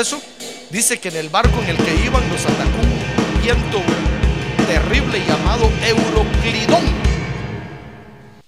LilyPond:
\new DrumStaff \with { instrumentName = "Drums" } \drummode { \time 4/4 \tempo 4 = 171 hh4 hh4 hh4 hh4 | <cymc bd>8 cymc8 <cymc sn>8 <cymc bd>8 <cymc bd>8 cymc8 <cymc sn>8 <cymc bd>8 | <cymc bd>8 cymc8 <cymc sn>8 <cymc bd sn>8 <cymc bd>8 cymc8 <cymc sn>8 <cymc bd>8 | <cymc bd>8 cymc8 <cymc sn>8 <cymc bd>8 <cymc bd>8 cymc8 <cymc sn>8 <cymc bd>8 |
<cymc bd>8 cymc8 <cymc sn>8 <cymc bd>8 <cymc bd>8 cymc8 <cymc sn>8 <cymc bd>8 | <cymc bd>4 r4 r4 r4 | }